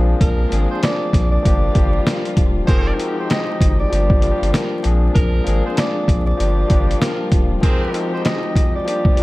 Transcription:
Already playing: A#1 F3 G#3 A#3 C4 D4 G#4
0.20 A#1 A#4, kick, closed hi-hat
0.49 G#1 F3 A#3 C4 D4, closed hi-hat
0.54 G#4
0.71 C5
0.83 D5, snare, closed hi-hat
1.13 A#1, kick, snare, closed hi-hat
1.31 D5
1.42 G1 F3 G3 A#3 D4 F4, kick, closed hi-hat
1.47 G4
1.73 G1 F3 G3 A#3 D4, kick, closed hi-hat
1.78 G4
2.07 A#4, snare, closed hi-hat
2.25 closed hi-hat
2.37 D#1, kick, closed hi-hat
2.66 F1 F3 G#3 C4 D#4 G#4 A#4 C5 G5, kick, closed hi-hat
2.70 G4
2.97 F3 G#3 C4 D#4, closed hi-hat
3.02 F#4
3.08 G4
3.20 C5
3.30 D#5, snare, closed hi-hat
3.61 G1, kick, closed hi-hat
3.79 D5
3.90 G1 F3 G3 A#3 D4 F4, closed hi-hat
3.94 G4
4.10 kick
4.20 F3 G3 A#3 D4, closed hi-hat
4.25 F4
4.31 G4
4.42 G1, closed hi-hat
4.53 A#4, snare, closed hi-hat
4.83 A#1 F3 G#3 A#3 C4 D4, closed hi-hat
4.87 G#4
5.14 A#1 A#4, kick, closed hi-hat
5.44 G#1 F3 A#3 C4 D4, closed hi-hat
5.49 G#4
5.66 C5
5.77 D5, snare, closed hi-hat
6.08 A#1, kick, closed hi-hat
6.27 D5
6.37 G1 F3 G3 A#3 D4 F4, closed hi-hat
6.42 G4
6.68 G1 F3 G3 A#3 D4, kick, closed hi-hat
6.72 G4
6.91 closed hi-hat
7.01 A#4, snare, closed hi-hat
7.32 D#1, kick, closed hi-hat
7.61 F3 G#3 C4 D#4 G#4 A#4 C5 G5, kick, closed hi-hat
7.65 G4
7.92 F3 G#3 C4 D#4, closed hi-hat
7.97 F#4
8.03 G4
8.13 C5
8.25 D#5, snare, closed hi-hat
8.56 kick, closed hi-hat
8.75 D5
8.85 F3 G3 A#3 D4 F4, closed hi-hat
8.89 G4
9.05 kick
9.15 F3 G3 A#3 D4, closed hi-hat

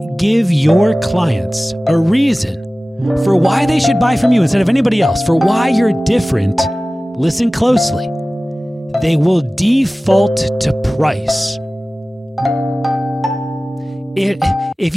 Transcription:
Already playing: D3 A3 F4 C5 F5
0.63 A2 A3
0.69 G4 C5 D5
0.75 E5
1.87 E5
2.99 C3 C4
3.04 D4 A#4
3.10 D5
3.45 G5
3.84 F5
4.24 E5
5.02 F5
5.35 F3 C4
5.40 G4 G#4 G5
5.46 A4 E5
6.58 E5 A5
7.69 D3 A3
7.75 F4 C5 F5
7.80 D5
8.94 E5
10.04 A2 A3
10.10 G4 B4 C5
10.15 C5 E5
11.28 E5
12.38 C3 G5
12.43 C4 D4 F5
12.48 A#4 D5
12.85 G5
13.24 A5
14.42 G5

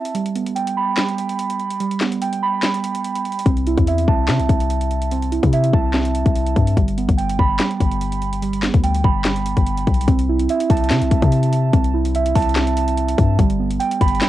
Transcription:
Already playing: C4 E5 A5
0.05 closed hi-hat
0.14 G3, closed hi-hat
0.26 closed hi-hat
0.35 B3, closed hi-hat
0.47 closed hi-hat
0.56 G5, closed hi-hat
0.67 closed hi-hat
0.77 B5
0.97 G3, snare, clap, closed hi-hat
1.09 closed hi-hat
1.18 closed hi-hat
1.29 closed hi-hat
1.39 closed hi-hat
1.50 closed hi-hat
1.60 closed hi-hat
1.71 closed hi-hat
1.80 G3, closed hi-hat
1.91 closed hi-hat
2.01 B3, snare, clap, closed hi-hat
2.12 closed hi-hat
2.22 G5, closed hi-hat
2.33 closed hi-hat
2.43 B5
2.63 G3, snare, clap, closed hi-hat
2.74 closed hi-hat
2.84 closed hi-hat
2.95 closed hi-hat
3.04 closed hi-hat
3.15 closed hi-hat
3.25 closed hi-hat
3.32 closed hi-hat
3.39 closed hi-hat
3.46 C2 C4, kick, closed hi-hat
3.57 closed hi-hat
3.67 E4, closed hi-hat
3.78 E2, kick, closed hi-hat
3.87 E5, closed hi-hat
3.98 closed hi-hat
4.08 C2 A5, kick
4.28 C3 C4, snare, clap, closed hi-hat
4.40 C2, closed hi-hat
4.49 C2, kick, closed hi-hat
4.60 closed hi-hat
4.70 closed hi-hat
4.81 closed hi-hat
4.91 closed hi-hat
5.02 closed hi-hat
5.11 C4, closed hi-hat
5.22 closed hi-hat
5.32 E4, closed hi-hat
5.43 C3, kick, closed hi-hat
5.53 E5, closed hi-hat
5.64 closed hi-hat
5.73 C2 A5, kick
5.94 C4, snare, clap, closed hi-hat
6.05 closed hi-hat
6.15 closed hi-hat
6.26 C2, kick, closed hi-hat
6.36 closed hi-hat
6.47 closed hi-hat
6.56 G2, kick, closed hi-hat
6.67 closed hi-hat
6.77 G1 G3, kick, closed hi-hat
6.88 closed hi-hat
6.98 B3, closed hi-hat
7.09 G1, kick, closed hi-hat
7.18 G5, closed hi-hat
7.29 closed hi-hat
7.39 G1 B5, kick
7.59 G3, snare, clap, closed hi-hat
7.71 closed hi-hat
7.80 G1, kick, closed hi-hat
7.91 closed hi-hat
8.01 closed hi-hat
8.12 closed hi-hat
8.22 closed hi-hat
8.33 closed hi-hat
8.42 G3, closed hi-hat
8.53 closed hi-hat
8.63 B3, snare, clap, closed hi-hat
8.74 D2, kick, closed hi-hat
8.84 G5, closed hi-hat
8.95 closed hi-hat
9.04 G1 B5, kick
9.25 G3, snare, clap, closed hi-hat
9.36 closed hi-hat
9.46 closed hi-hat
9.57 G1, kick, closed hi-hat
9.67 closed hi-hat
9.78 closed hi-hat
9.87 B1, kick, closed hi-hat
9.94 closed hi-hat
10.01 closed hi-hat
10.08 C2 C4, kick, closed hi-hat
10.19 closed hi-hat
10.29 E4
10.40 closed hi-hat
10.49 E5, closed hi-hat
10.60 closed hi-hat
10.70 C2 A5, kick, closed hi-hat
10.77 closed hi-hat
10.84 closed hi-hat
10.90 C3 C4, snare, clap, closed hi-hat
11.02 C2, closed hi-hat
11.11 C2, kick, closed hi-hat
11.22 C3, kick, closed hi-hat
11.32 closed hi-hat
11.43 closed hi-hat
11.53 closed hi-hat
11.73 C2 C4, kick, closed hi-hat
11.84 closed hi-hat
11.94 E4
12.05 closed hi-hat
12.15 E5, closed hi-hat
12.26 closed hi-hat
12.35 C2 A5, kick, closed hi-hat, open hi-hat
12.42 closed hi-hat
12.49 closed hi-hat
12.56 C4, snare, clap, closed hi-hat
12.67 closed hi-hat
12.77 closed hi-hat
12.88 closed hi-hat
12.97 closed hi-hat
13.08 closed hi-hat
13.18 G2, kick, closed hi-hat
13.39 G1 G3, kick, closed hi-hat
13.50 closed hi-hat
13.60 B3
13.71 closed hi-hat
13.80 G5, closed hi-hat
13.91 closed hi-hat
14.01 G1 B5, kick, closed hi-hat
14.08 closed hi-hat
14.15 closed hi-hat
14.21 G3, snare, clap, closed hi-hat

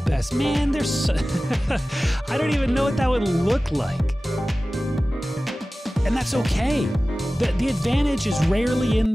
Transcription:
Already playing: D5 D6
0.06 G#2 G#3 C4 D#4 G4 C5, kick
0.31 G#1 G4 G#4 C5, open hi-hat
0.44 G#1 G#3 C4 D#4 C5 G5
0.55 G#2, kick, clap
0.69 G4 G#4 C5
0.80 G#1 A#3 C4 D#4 G4 C5, open hi-hat
0.94 G#1
1.05 C2, kick
1.18 A#3 C4 D#4 G4 A#4 C5 D#5
1.29 C3, open hi-hat
1.43 C3
1.53 C2 A#3 C4 D#4 G4 C5, kick, clap
1.67 muted clean electric guitar stroke, kick
1.78 C3, muted clean electric guitar stroke, open hi-hat
1.92 C3
2.03 A#1 G#3 A#3 D4 F4 A#4, kick
2.27 A#2 G#4 A#4 D5, open hi-hat
2.41 A#2 G#3 A#3 D4 F4 A#4
2.52 A#1, kick, clap
2.66 G#4 A#4 D5, kick
2.76 A#2 G#3 C4 D#4 F4 C5, open hi-hat
2.90 A#2
3.01 F2, kick
3.14 G#3 C4 D#4 F4 G#4 D#5 F5
3.26 F1, open hi-hat
3.39 F1
3.50 F2 G#3 C4 D#4 F4 C5, kick, clap
3.64 muted clean electric guitar stroke
3.75 F1, muted clean electric guitar stroke, open hi-hat
3.89 F1
3.99 G#2 G#3 C4 D#4 G4 C5, kick
4.24 G#1 G4 G#4 C5, open hi-hat
4.37 G#1 G#3 C4 D#4 C5 G5
4.49 G#2, kick, clap
4.62 G4 G#4 C5
4.73 G#1 A#3 C4 D#4 G4 C5, open hi-hat
4.87 G#1
4.98 C2, kick
5.11 A#3 C4 D#4 G4 A#4 C5 D#5
5.22 C3, open hi-hat
5.36 C3
5.47 A#3 C4 D#4 G4 C5, snare, clap
5.60 muted clean electric guitar stroke, snare
5.71 muted clean electric guitar stroke, open hi-hat
5.85 snare
5.96 A#1 G#3 A#3 D4 F4 G#4 A#4 D5 D6, kick, crash
6.21 A#2, open hi-hat
6.34 A#2 G#3 A#3 D4 F4 A#4, muted clean electric guitar stroke
6.45 A#1, kick, clap
6.59 muted clean electric guitar stroke, kick
6.70 A#2 G#3 C4 D#4 F4 C5, muted clean electric guitar stroke, open hi-hat
6.84 A#2
6.94 F2, kick
7.08 G#3 C4 D#4 F4 G#4 C5 D#5
7.19 F1, open hi-hat
7.33 F1
7.43 F2 G#3 C4 D#4 F4 G#4 C5 D#5, kick, clap
7.68 F1, open hi-hat
7.82 F1
7.92 G#2 G#3 C4 D#4 G4 G#4 C5, kick
8.18 G#1, open hi-hat
8.31 G#1 G#3 C4 D#4 C5 G5, muted clean electric guitar stroke
8.42 G#2, kick, clap
8.56 muted clean electric guitar stroke
8.66 G#1 A#3 C4 D#4 G4 C5, muted clean electric guitar stroke, open hi-hat
8.80 G#1 D5
8.91 C2 D#5, kick

